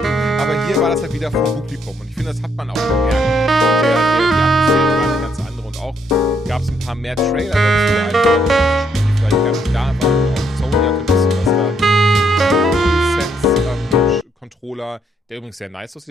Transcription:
0.03 upright bass F1, tenor saxophone G#3, open hi-hat
0.38 closed hi-hat
0.61 open hi-hat
0.74 grand piano G#3 C#4 G4 A#4, closed hi-hat
0.97 open hi-hat
1.10 upright bass A#1, open hi-hat
1.33 grand piano A#3 D#4 G#4 C5, kick
1.45 closed hi-hat
1.68 open hi-hat
1.82 open hi-hat
2.17 upright bass A#1, open hi-hat
2.75 tenor saxophone A#3, snare, ride
2.89 upright bass B1, grand piano A#3 D#4 G#4 C5
3.11 tenor saxophone C4, kick, crash
3.25 upright bass A#1
3.48 tenor saxophone D#4
3.60 grand piano A#3 D#4 G#4 C5, closed hi-hat
3.83 tenor saxophone C#4, open hi-hat
3.96 tenor saxophone D#4, open hi-hat
4.19 tenor saxophone F4
4.31 upright bass F1, tenor saxophone D#4, open hi-hat
4.67 grand piano G#3 C#4 G4 A#4, closed hi-hat
4.90 open hi-hat
5.02 upright bass B1, open hi-hat
5.38 upright bass A#1, open hi-hat
5.73 closed hi-hat
5.96 open hi-hat
6.09 grand piano G#3 C#4 G4 A#4, open hi-hat
6.45 upright bass F1, open hi-hat
6.68 kick
6.81 closed hi-hat
7.17 grand piano C4 F4 A#4 C#5, closed hi-hat
7.39 upright bass D#2, open hi-hat
7.52 upright bass G#2, tenor saxophone G#3, ride
7.75 kick
7.87 upright bass F#2, hi-hat pedal, ride
8.10 tenor saxophone A#3, ride
8.23 upright bass F2, grand piano A#3 D#4 G#4 B4, tenor saxophone A#3, ride
8.46 tenor saxophone C#4, kick, crash
8.59 upright bass D#2
8.94 upright bass G#1, hi-hat pedal, ride
9.17 ride
9.30 upright bass A#1, grand piano G#3 C#4 F#4 A#4, ride
9.53 snare
9.65 upright bass B1, ride
9.88 kick
10.01 upright bass C2, grand piano G#3 C#4 F#4 A#4, hi-hat pedal, ride
10.36 upright bass C#2, snare, ride
10.60 kick
10.72 upright bass D#2, grand piano A#3 D#4 G#4 B4, ride
11.07 upright bass F#2, grand piano G#3 C#4 F#4 A#4, hi-hat pedal, ride
11.30 ride
11.43 upright bass A#2, grand piano G#3 C#4 F#4 A#4
11.79 upright bass G#2, tenor saxophone G#4, ride
12.15 upright bass F#2, hi-hat pedal, ride
12.37 tenor saxophone C#4, snare, ride
12.50 upright bass F2, grand piano G#3 C#4 F#4 A#4, tenor saxophone D#4, ride
12.65 tenor saxophone E4
12.72 tenor saxophone F4, kick, crash
12.85 upright bass D#2
13.20 upright bass C#2, snare, hi-hat pedal, ride
13.43 grand piano G#3 C#4 F#4 A#4, kick, ride
13.56 upright bass A#1, ride
13.91 upright bass B1, grand piano G#3 C#4 F#4 A#4, ride
14.14 muted upright bass stroke

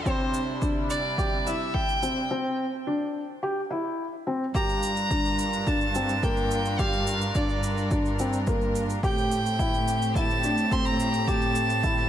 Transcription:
0.06 string section C3 G3 D4 E4, felt piano C4, violin C5, kick, shaker
0.34 shaker
0.62 felt piano D4, kick, shaker
0.90 violin D5, shaker
1.18 felt piano G4, kick, shaker
1.46 felt piano E4, violin E5, shaker
1.74 violin G5, kick
1.89 shaker
2.03 felt piano C4, shaker
2.31 felt piano C4
2.87 felt piano D4
3.43 felt piano G4
3.71 felt piano E4
4.27 felt piano C4
4.54 cello section G2, string section G3 D4 F4 A#4, felt piano G4, violin A#5, kick, shaker
4.69 shaker
4.83 shaker
4.97 shaker
5.11 felt piano D4, kick, shaker
5.25 shaker
5.39 shaker
5.53 shaker
5.67 felt piano D4, violin A5, kick, shaker
5.81 shaker
5.95 felt piano C4, shaker
6.09 shaker
6.23 felt piano A#3, violin G5, kick, shaker
6.37 shaker
6.51 shaker
6.65 shaker
6.79 felt piano G4, violin F5, kick, shaker
6.93 shaker
7.07 shaker
7.21 shaker
7.35 felt piano D4, violin D5, kick, shaker
7.49 shaker
7.63 shaker
7.77 shaker
7.91 felt piano D4, kick, shaker
8.05 shaker
8.19 felt piano C4, shaker
8.33 shaker
8.47 felt piano A#3, kick, shaker
8.61 shaker
8.75 shaker
8.90 shaker
9.03 cello section A2, string section A3 C4 G4, felt piano G4, violin G5, kick, shaker
9.18 shaker
9.31 shaker
9.46 shaker
9.59 felt piano E4, kick, shaker
9.74 shaker
9.88 shaker
10.02 shaker
10.15 felt piano E4, violin A5, kick, shaker
10.30 shaker
10.44 felt piano D4, shaker
10.58 shaker
10.71 felt piano C4, violin C6, kick, shaker
10.86 violin A#5, shaker
11.00 shaker
11.14 shaker
11.28 felt piano G4, violin A5, kick, shaker
11.42 shaker
11.55 shaker
11.70 shaker
11.83 felt piano E4, kick, shaker
11.98 shaker

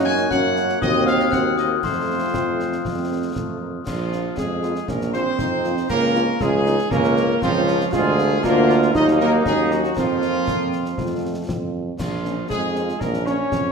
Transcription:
Already playing: tuba F#2, french horn section A#3 C#4 F#4, trombone section A#3 C#4, euphonium D#4
0.05 trumpet section G#5, glockenspiel G#6
0.30 tuba F#2, french horn section A#3 C#4 F#4, euphonium C#4, trumpet section F#5, glockenspiel F#6, concert bass drum, snare
0.56 snare
0.69 snare
0.81 tuba D#2, french horn section A#3 C4 F#4, trombone section C4, euphonium C4, trumpet section D#5, glockenspiel D#6, concert bass drum, snare
1.06 trumpet section F5, glockenspiel F6, snare
1.20 snare
1.32 tuba D#2, french horn section A#3 C4 F#4, trumpet section F#5, glockenspiel F#6, concert bass drum, snare
1.58 trumpet section D#5, glockenspiel D#6, snare
1.83 tuba F2, trombone section A3 C4, euphonium A3, french horn section A3 C4 F4, trumpet section C5, glockenspiel C6, concert bass drum, snare, crash
2.33 tuba F2, trombone section C4, concert bass drum, snare
2.59 trombone section C#4, snare
2.72 snare
2.83 tuba F2, trombone section C4, concert bass drum, snare
3.35 tuba F2, trombone section A3, concert bass drum, snare
3.60 trombone section A#3
3.86 tuba A#1, euphonium F3, trumpet section F4, concert bass drum, snare, crash
4.13 french horn section F3 A#3 F4, snare
4.36 tuba F2, euphonium G#3, trombone section C#4, trumpet section G#4, concert bass drum, snare
4.61 french horn section F3 A#3 F4, trombone section C4, snare
4.76 snare
4.88 tuba A#1, euphonium A#3, trombone section C#4, trumpet section A#4, concert bass drum, snare
5.01 snare
5.13 french horn section F3 A#3 F4, euphonium C4, trumpet section C5, snare
5.39 tuba F2, trombone section D#4, concert bass drum, snare
5.64 french horn section F3 A#3 F4, snare
5.77 snare
5.90 tuba C#2, euphonium A#3, trombone section C#4, trumpet section A#4, concert bass drum, snare, crash
6.15 french horn section F3 A#3 F4, snare
6.40 tuba C#2, euphonium G#3, trombone section F4, trumpet section G#4, concert bass drum, snare
6.66 french horn section F3 A#3 F4, trombone section D#4, snare
6.79 snare
6.91 tuba C#2, euphonium A#3, trombone section C#4, trumpet section A#4, concert bass drum, snare
7.04 snare
7.17 french horn section F3 A#3 F4, trombone section A#3, snare
7.42 tuba C#2, euphonium F3, trombone section C4, trumpet section F4, concert bass drum, snare
7.67 french horn section F3 A#3 F4, trombone section C#4, snare
7.80 snare
7.92 tuba D2, french horn section F3 A#3 F4, euphonium G#3, trombone section F4, trumpet section G#4, concert bass drum, snare, crash
8.19 snare
8.42 tuba D2, french horn section F3 A#3 F4, euphonium A#3, trombone section D4, trumpet section A#4, concert bass drum, snare
8.68 trombone section F4, snare
8.82 snare
8.94 tuba D#2, french horn section F#3 A#3 D#4, trombone section D#4, euphonium D#4, trumpet section D#5, concert bass drum, snare
9.08 snare
9.20 euphonium A#3, trumpet section A#4, snare
9.46 tuba D#2, euphonium G#3, french horn section C#4, trumpet section G#4, concert bass drum, snare
9.71 euphonium F#3, trumpet section F#4, snare
9.84 snare
9.96 tuba F2, euphonium F3, french horn section F3 A#3 C4, trombone section C4, trumpet section F4, concert bass drum, snare, crash
10.22 snare
10.47 tuba F2, concert bass drum, snare
10.73 snare
10.85 snare
10.98 tuba F2, french horn section F3 A3 C4, concert bass drum, snare
11.49 tuba F2, concert bass drum, snare
11.99 tuba A#1, euphonium F3, trumpet section F4, concert bass drum, snare, crash
12.24 french horn section F3 A#3 C#4, snare
12.49 tuba F2, euphonium G#3, trombone section D#4, trumpet section G#4, concert bass drum, snare
12.75 french horn section F3 A#3 C#4, trombone section F4, snare
12.89 snare
13.00 tuba A#1, euphonium A#3, trombone section C#4, trumpet section A#4, concert bass drum, snare
13.14 snare
13.26 french horn section F3 A#3 C#4, euphonium C#4, trumpet section C#5, snare
13.52 tuba F2, concert bass drum, snare

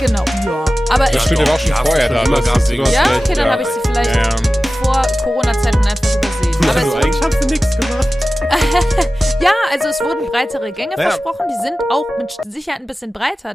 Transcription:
Already playing: grand piano C#5
0.07 808-style bass A#1, closed hi-hat
0.17 closed hi-hat
0.27 grand piano F5, snare, clap, closed hi-hat
0.32 closed hi-hat
0.37 closed hi-hat
0.42 closed hi-hat
0.47 grand piano A#4
0.67 808-style bass D#1, grand piano A#4, closed hi-hat
0.77 closed hi-hat
0.86 closed hi-hat
0.96 808-style bass D#1, grand piano C#5, closed hi-hat
1.06 closed hi-hat
1.13 closed hi-hat
1.20 closed hi-hat
1.26 808-style bass A#1, grand piano D#5, closed hi-hat
1.36 closed hi-hat
1.46 grand piano C#5, snare, clap, closed hi-hat
1.56 closed hi-hat
1.66 808-style bass D#1, closed hi-hat
1.76 closed hi-hat
1.86 grand piano D#5, closed hi-hat
1.91 closed hi-hat
1.96 closed hi-hat
2.01 closed hi-hat
2.06 808-style bass D#2, grand piano D#5
2.16 808-style bass D#1
2.25 808-style bass D#1, grand piano A#4, closed hi-hat
2.36 closed hi-hat
2.45 808-style bass D#1, closed hi-hat
2.55 grand piano C#5, kick, closed hi-hat
2.66 closed hi-hat
2.85 808-style bass D#1, grand piano D#5, open hi-hat
2.95 closed hi-hat
3.05 808-style bass D#2, grand piano C#5, snare, clap, closed hi-hat
3.14 808-style bass D#1, closed hi-hat
3.25 808-style bass D#1, closed hi-hat
3.35 closed hi-hat
3.45 grand piano D#5
3.65 grand piano A#4
3.84 808-style bass G#1, grand piano G#4, closed hi-hat
3.95 closed hi-hat
4.04 closed hi-hat
4.14 808-style bass G#1, grand piano B4, closed hi-hat
4.24 closed hi-hat
4.31 closed hi-hat
4.37 closed hi-hat
4.44 808-style bass G#1, grand piano C#5, closed hi-hat
4.54 closed hi-hat
4.64 808-style bass F#1, grand piano B4, snare, clap, closed hi-hat
4.73 closed hi-hat
4.84 808-style bass G#1, closed hi-hat
4.94 closed hi-hat
5.04 grand piano D#5, closed hi-hat
5.09 closed hi-hat
5.14 closed hi-hat
5.19 closed hi-hat
5.24 grand piano D#5
5.43 808-style bass G#1, grand piano G#4, closed hi-hat
5.54 closed hi-hat
5.63 808-style bass G#1, closed hi-hat
5.73 grand piano B4, kick, closed hi-hat
5.83 closed hi-hat
5.90 closed hi-hat
5.96 closed hi-hat
6.03 808-style bass G#1, grand piano C#5, open hi-hat
6.13 closed hi-hat
6.23 grand piano B4, snare, clap, closed hi-hat
6.32 closed hi-hat
6.43 808-style bass G#1, closed hi-hat
6.53 closed hi-hat
6.62 grand piano D#5, snare, clap, closed hi-hat
6.68 closed hi-hat
6.73 closed hi-hat
6.78 closed hi-hat
6.82 grand piano G#4
7.02 808-style bass D#1, grand piano A#4, closed hi-hat
7.13 closed hi-hat
7.22 closed hi-hat
7.32 808-style bass D#1, grand piano C#5, closed hi-hat
7.42 closed hi-hat
7.49 closed hi-hat
7.55 closed hi-hat
7.62 808-style bass A#1, grand piano D#5, closed hi-hat
7.72 closed hi-hat
7.82 grand piano C#5, snare, clap, closed hi-hat
7.91 closed hi-hat
8.02 808-style bass D#1, closed hi-hat
8.12 closed hi-hat
8.22 grand piano D#5, closed hi-hat
8.27 closed hi-hat
8.31 closed hi-hat
8.36 closed hi-hat
8.41 808-style bass D#2, grand piano D#5
8.51 808-style bass D#1
8.61 808-style bass D#1, grand piano A#4, closed hi-hat
8.71 closed hi-hat
8.81 808-style bass D#1, closed hi-hat
8.90 808-style bass D#1, grand piano C#5, closed hi-hat
9.01 closed hi-hat
9.21 808-style bass D#1, grand piano D#5, open hi-hat
9.31 closed hi-hat
9.41 grand piano C#5
9.81 grand piano D#5
10.00 grand piano A#4
10.20 grand piano A#4
10.50 grand piano C#5
10.80 grand piano D#5
11.00 grand piano C#5
11.40 grand piano F5
11.59 grand piano F5
11.79 grand piano A#4
12.09 grand piano C#5
12.39 grand piano D#5

